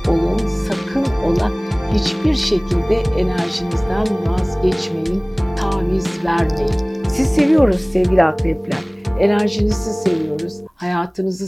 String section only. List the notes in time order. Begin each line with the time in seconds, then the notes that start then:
Already playing: F3 D6
0.07 C5 A5
2.72 A#3 G5
5.39 C5 A5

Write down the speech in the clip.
olun, sakın ola hiçbir şekilde enerjinizden vazgeçmeyin, taviz vermeyin. Siz seviyoruz sevgili akrepler. Enerjinizi seviyoruz, hayatınızı